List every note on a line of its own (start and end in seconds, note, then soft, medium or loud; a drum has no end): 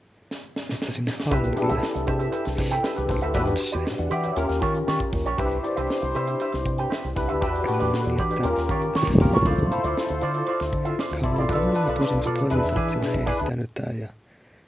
0.31 snare medium
0.56 snare medium
0.69 snare medium
0.82 snare medium
1.07 snare medium
1.20 snare medium
1.31 1.50 C2 loud
1.31 1.49 D4 medium
1.31 1.49 E4 medium
1.31 1.55 G4 medium
1.31 1.49 G4 medium
1.31 1.50 B4 medium
1.31 1.55 B4 medium
1.31 1.56 E5 medium
1.31 kick loud
1.31 closed hi-hat medium
1.31 shaker medium
1.44 closed hi-hat soft
1.44 shaker soft
1.56 2.29 D4 medium
1.56 2.29 E4 medium
1.56 2.29 G4 medium
1.56 1.64 G#4 medium
1.56 muted clean electric guitar stroke soft
1.56 closed hi-hat medium
1.63 2.32 A4 medium
1.69 1.80 C2 medium
1.69 1.81 G4 soft
1.69 1.81 B4 medium
1.69 1.81 E5 medium
1.69 closed hi-hat medium
1.69 shaker soft
1.82 muted clean electric guitar stroke soft
1.82 snare medium
1.82 shaker medium
1.95 2.05 C2 medium
1.95 muted clean electric guitar stroke soft
1.95 closed hi-hat medium
1.95 shaker soft
2.07 2.27 C3 loud
2.07 2.19 G4 medium
2.07 2.19 B4 medium
2.07 2.18 E5 medium
2.07 kick medium
2.07 closed hi-hat medium
2.19 2.31 G4 medium
2.19 2.31 B4 medium
2.19 2.32 E5 medium
2.19 closed hi-hat soft
2.19 shaker medium
2.32 2.49 G4 medium
2.32 2.45 B4 medium
2.32 2.44 E5 medium
2.32 closed hi-hat medium
2.32 shaker medium
2.45 2.56 C2 loud
2.45 muted clean electric guitar stroke soft
2.45 snare soft
2.45 closed hi-hat soft
2.45 shaker soft
2.58 2.78 C3 medium
2.58 muted clean electric guitar stroke soft
2.58 kick medium
2.58 closed hi-hat medium
2.71 2.82 G4 medium
2.71 2.96 A4 medium
2.71 2.83 B4 medium
2.71 2.84 G5 medium
2.71 closed hi-hat soft
2.71 shaker soft
2.83 3.00 G4 medium
2.83 2.96 B4 medium
2.83 2.95 E5 medium
2.83 snare loud
2.83 shaker medium
2.96 3.07 C2 medium
2.96 3.09 G4 medium
2.96 3.09 B4 medium
2.96 muted clean electric guitar stroke medium
2.96 closed hi-hat medium
2.96 shaker soft
3.09 3.23 C2 medium
3.09 3.22 A4 medium
3.09 3.21 C5 medium
3.09 muted clean electric guitar stroke soft
3.09 kick medium
3.09 snare soft
3.09 open hi-hat medium
3.21 3.32 D2 medium
3.21 3.33 G4 medium
3.21 3.34 B4 medium
3.21 3.47 C5 soft
3.21 3.35 E5 medium
3.21 3.47 E5 medium
3.21 closed hi-hat medium
3.21 shaker soft
3.34 3.54 E2 medium
3.34 3.53 D4 medium
3.34 3.53 F#4 medium
3.34 3.58 G4 medium
3.34 3.53 G4 medium
3.34 3.53 B4 medium
3.34 3.59 B4 medium
3.34 3.59 E5 medium
3.34 kick loud
3.34 closed hi-hat medium
3.34 shaker medium
3.47 closed hi-hat soft
3.47 shaker soft
3.60 muted clean electric guitar stroke soft
3.60 closed hi-hat medium
3.72 3.83 E2 medium
3.72 3.84 G4 medium
3.72 3.85 B4 medium
3.72 3.85 D5 medium
3.72 closed hi-hat medium
3.72 shaker soft
3.85 muted clean electric guitar stroke soft
3.85 snare medium
3.85 shaker medium
3.98 4.08 E2 loud
3.98 4.11 D5 medium
3.98 4.11 F#5 medium
3.98 muted clean electric guitar stroke soft
3.98 closed hi-hat medium
3.98 shaker soft
4.10 4.30 E3 medium
4.10 4.23 G4 medium
4.10 4.22 B4 medium
4.10 4.22 D5 medium
4.10 4.23 E5 medium
4.10 4.24 G5 medium
4.10 closed hi-hat medium
4.23 4.36 G4 medium
4.23 4.36 B4 medium
4.23 4.49 C#5 soft
4.23 4.36 D5 medium
4.23 4.49 E5 medium
4.23 closed hi-hat medium
4.23 shaker soft
4.36 4.46 D#2 loud
4.36 5.18 C#4 medium
4.36 5.18 F4 medium
4.36 5.19 G4 medium
4.36 5.19 A#4 medium
4.36 muted clean electric guitar stroke soft
4.36 closed hi-hat medium
4.36 shaker medium
4.49 4.59 D#2 medium
4.49 muted clean electric guitar stroke soft
4.49 snare soft
4.49 closed hi-hat soft
4.49 shaker soft
4.61 4.81 D#3 loud
4.61 4.78 F4 medium
4.61 4.75 G4 medium
4.61 4.74 C#5 medium
4.61 kick medium
4.61 closed hi-hat medium
4.74 muted clean electric guitar stroke soft
4.74 closed hi-hat soft
4.74 shaker soft
4.87 4.97 D#3 loud
4.87 5.04 F4 medium
4.87 5.00 G4 medium
4.87 4.99 C#5 medium
4.87 snare loud
4.87 shaker medium
5.00 muted clean electric guitar stroke soft
5.00 kick medium
5.00 closed hi-hat medium
5.00 shaker soft
5.13 5.23 D#2 medium
5.13 muted clean electric guitar stroke soft
5.13 kick medium
5.13 snare soft
5.13 open hi-hat medium
5.26 5.35 A#1 medium
5.26 5.38 F4 soft
5.26 5.37 G4 medium
5.26 5.39 C#5 medium
5.26 closed hi-hat medium
5.26 shaker soft
5.37 5.57 C2 medium
5.37 5.56 D4 medium
5.37 5.56 E4 medium
5.37 7.13 E4 medium
5.37 5.56 G4 medium
5.37 7.13 G4 medium
5.37 5.62 G4 medium
5.37 5.57 B4 medium
5.37 5.62 B4 medium
5.37 7.13 C5 medium
5.37 5.63 E5 medium
5.37 kick medium
5.37 closed hi-hat medium
5.51 closed hi-hat soft
5.63 6.36 D4 medium
5.63 6.36 E4 medium
5.63 6.36 G4 medium
5.63 6.36 D5 medium
5.63 muted clean electric guitar stroke soft
5.63 closed hi-hat medium
5.76 5.87 C2 medium
5.76 5.87 G4 soft
5.76 5.88 B4 medium
5.76 5.88 E5 medium
5.76 closed hi-hat medium
5.89 muted clean electric guitar stroke soft
5.89 snare medium
6.02 6.12 C2 medium
6.02 muted clean electric guitar stroke soft
6.02 closed hi-hat medium
6.15 6.34 C3 medium
6.15 6.28 G4 medium
6.15 6.28 B4 medium
6.15 6.27 E5 medium
6.15 closed hi-hat medium
6.27 6.39 G4 soft
6.27 6.40 B4 medium
6.27 6.41 E5 medium
6.27 closed hi-hat soft
6.40 6.57 G4 medium
6.40 6.53 B4 medium
6.40 6.52 E5 medium
6.40 closed hi-hat medium
6.52 6.63 C2 medium
6.52 muted clean electric guitar stroke soft
6.52 snare soft
6.52 closed hi-hat soft
6.66 6.85 C3 medium
6.66 muted clean electric guitar stroke soft
6.66 kick medium
6.66 closed hi-hat medium
6.78 6.89 G4 soft
6.78 6.90 B4 medium
6.78 6.91 G5 medium
6.78 closed hi-hat soft
6.90 7.07 G4 medium
6.90 7.03 B4 medium
6.90 7.03 E5 medium
6.90 snare loud
7.04 7.14 C2 medium
7.04 muted clean electric guitar stroke soft
7.04 closed hi-hat soft
7.15 7.26 C2 medium
7.15 7.34 D4 medium
7.15 7.34 E4 medium
7.15 7.35 G4 medium
7.15 7.35 B4 medium
7.15 muted clean electric guitar stroke soft
7.15 kick medium
7.15 snare soft
7.15 closed hi-hat medium
7.28 7.42 D2 medium
7.28 7.40 G4 soft
7.28 7.41 B4 soft
7.28 7.42 E5 medium
7.28 closed hi-hat soft
7.41 7.61 E2 loud
7.41 7.60 D4 medium
7.41 8.17 E4 medium
7.41 7.60 F#4 medium
7.41 7.65 G4 medium
7.41 8.17 G4 medium
7.41 7.60 G4 medium
7.41 8.17 B4 medium
7.41 7.66 B4 medium
7.41 7.60 B4 medium
7.41 7.66 E5 medium
7.41 kick medium
7.41 closed hi-hat medium
7.55 closed hi-hat soft
7.66 8.39 D4 medium
7.66 8.39 F#4 medium
7.66 8.39 G4 medium
7.66 7.74 A4 medium
7.66 muted clean electric guitar stroke soft
7.66 closed hi-hat medium
7.73 8.42 B4 medium
7.80 7.91 E2 medium
7.80 7.91 G4 medium
7.80 7.92 B4 medium
7.80 7.92 D5 medium
7.80 closed hi-hat medium
7.92 muted clean electric guitar stroke soft
7.92 snare medium
8.05 8.16 E2 medium
8.05 muted clean electric guitar stroke soft
8.05 closed hi-hat medium
8.18 8.38 E3 medium
8.18 8.31 G4 medium
8.18 8.30 B4 medium
8.18 8.30 D5 medium
8.18 kick medium
8.18 closed hi-hat medium
8.31 8.44 G4 soft
8.31 8.44 B4 medium
8.31 8.44 D5 medium
8.31 closed hi-hat soft
8.42 8.54 D#2 loud
8.42 9.04 C#4 medium
8.42 9.05 F4 medium
8.42 9.19 F4 medium
8.42 9.05 G4 medium
8.42 9.19 G4 medium
8.42 9.05 A#4 medium
8.42 9.19 A#4 medium
8.42 muted clean electric guitar stroke soft
8.42 closed hi-hat medium
8.56 8.66 D#2 medium
8.56 muted clean electric guitar stroke soft
8.56 snare soft
8.56 closed hi-hat soft
8.69 8.88 D#3 medium
8.69 8.86 F4 medium
8.69 8.82 G4 medium
8.69 8.81 C#5 medium
8.69 kick medium
8.69 closed hi-hat medium
8.82 muted clean electric guitar stroke soft
8.82 closed hi-hat soft
8.95 9.05 D#3 medium
8.95 9.11 F4 medium
8.95 9.07 G4 medium
8.95 9.07 C#5 medium
8.95 snare loud
9.07 muted clean electric guitar stroke soft
9.07 kick medium
9.07 closed hi-hat soft
9.20 9.30 D#2 medium
9.20 9.38 C#4 medium
9.20 9.38 F4 medium
9.20 9.39 G4 medium
9.20 9.39 A#4 medium
9.20 muted clean electric guitar stroke soft
9.20 kick medium
9.20 closed hi-hat medium
9.33 9.43 C2 medium
9.33 9.44 F4 soft
9.33 9.46 G4 medium
9.33 9.46 C#5 medium
9.33 closed hi-hat medium
9.45 9.65 D2 medium
9.45 9.64 E4 medium
9.45 11.20 F4 medium
9.45 9.69 F4 medium
9.45 9.64 F4 medium
9.45 11.20 A4 medium
9.45 9.64 A4 medium
9.45 11.20 C5 loud
9.45 9.69 C5 medium
9.45 9.64 C5 medium
9.45 9.70 D5 medium
9.45 kick medium
9.45 closed hi-hat medium
9.58 closed hi-hat soft
9.71 10.43 E4 medium
9.71 10.43 F4 medium
9.71 10.43 A4 medium
9.71 10.44 C5 medium
9.71 muted clean electric guitar stroke soft
9.71 closed hi-hat medium
9.84 9.93 D2 medium
9.84 9.95 F4 soft
9.84 9.96 C5 medium
9.84 9.97 D5 medium
9.84 closed hi-hat medium
9.96 muted clean electric guitar stroke soft
9.96 snare medium
10.09 10.19 D2 medium
10.09 muted clean electric guitar stroke soft
10.09 closed hi-hat soft
10.21 10.41 D3 medium
10.21 10.35 F4 medium
10.21 10.34 C5 medium
10.21 10.33 D5 medium
10.21 closed hi-hat medium
10.34 10.46 F4 soft
10.34 10.46 C5 soft
10.34 10.47 D5 medium
10.34 closed hi-hat soft
10.47 10.64 F4 medium
10.47 10.60 C5 medium
10.47 10.60 D5 medium
10.47 closed hi-hat medium
10.60 10.70 D2 medium
10.60 muted clean electric guitar stroke soft
10.60 snare soft
10.60 closed hi-hat soft
10.73 10.92 D3 medium
10.73 muted clean electric guitar stroke soft
10.73 kick medium
10.73 closed hi-hat medium
10.85 10.98 F4 medium
10.85 10.98 C5 medium
10.85 10.98 E5 medium
10.85 closed hi-hat soft
10.99 11.15 F4 medium
10.99 11.12 C5 medium
10.99 11.11 D5 medium
10.99 snare loud
11.11 11.21 D2 medium
11.11 muted clean electric guitar stroke soft
11.11 closed hi-hat medium
11.23 11.33 G1 medium
11.23 11.42 E4 medium
11.23 11.42 F4 medium
11.23 11.42 A4 medium
11.23 11.42 D5 medium
11.23 muted clean electric guitar stroke soft
11.23 kick medium
11.23 closed hi-hat medium
11.36 11.46 A1 medium
11.36 11.49 F4 soft
11.36 11.50 C5 medium
11.36 11.50 D5 medium
11.36 closed hi-hat soft
11.48 11.68 B1 loud
11.48 11.67 D4 medium
11.48 11.67 F4 medium
11.48 11.73 F4 medium
11.48 11.67 A4 medium
11.48 12.24 A4 medium
11.48 11.74 A4 medium
11.48 11.67 B4 medium
11.48 12.24 B4 medium
11.48 12.24 D5 medium
11.48 11.74 E5 medium
11.48 kick loud
11.48 closed hi-hat medium
11.62 closed hi-hat soft
11.74 12.46 D4 medium
11.74 12.47 F4 medium
11.74 12.47 A4 medium
11.74 12.47 B4 medium
11.74 muted clean electric guitar stroke soft
11.74 closed hi-hat medium
11.87 11.97 B1 medium
11.87 11.99 F4 soft
11.87 12.00 A4 soft
11.87 12.00 D5 medium
11.87 closed hi-hat medium
12.01 muted clean electric guitar stroke soft
12.01 snare medium
12.12 12.22 B1 medium
12.12 muted clean electric guitar stroke soft
12.12 closed hi-hat medium
12.25 12.45 B2 medium
12.25 12.39 F4 medium
12.25 12.38 A4 medium
12.25 12.38 D5 medium
12.25 closed hi-hat medium
12.38 12.51 F4 soft
12.38 12.51 A4 medium
12.38 12.51 D5 medium
12.38 closed hi-hat soft
12.50 12.61 E2 medium
12.50 13.12 D4 medium
12.50 13.12 E4 medium
12.50 13.26 G#4 medium
12.50 13.12 G#4 medium
12.50 13.25 B4 medium
12.50 13.12 B4 medium
12.50 13.26 E5 medium
12.50 muted clean electric guitar stroke soft
12.50 closed hi-hat medium
12.63 12.73 E2 medium
12.63 muted clean electric guitar stroke soft
12.63 snare soft
12.63 closed hi-hat soft
12.75 12.95 E3 medium
12.75 12.92 E4 medium
12.75 12.88 G#4 medium
12.75 12.87 D5 medium
12.75 kick medium
12.75 closed hi-hat medium
12.88 muted clean electric guitar stroke soft
12.88 closed hi-hat soft
13.00 13.11 B2 medium
13.00 muted clean electric guitar stroke soft
13.00 snare loud
13.13 13.24 B1 medium
13.13 muted clean electric guitar stroke soft
13.13 kick medium
13.13 closed hi-hat medium
13.26 13.45 D4 medium
13.26 13.43 E4 medium
13.26 13.45 E4 medium
13.26 13.38 G#4 medium
13.26 13.45 G#4 medium
13.26 13.46 B4 medium
13.26 13.37 D5 medium
13.26 kick medium
13.26 snare soft
13.26 open hi-hat medium
13.38 13.49 D2 medium
13.38 muted clean electric guitar stroke soft
13.38 closed hi-hat medium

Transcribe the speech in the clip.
että sinne hallille niitä tansseja. Ja mä olin niin, että come on, tavallaan tuo semmoista toimintaa, että siinä heittänytään ja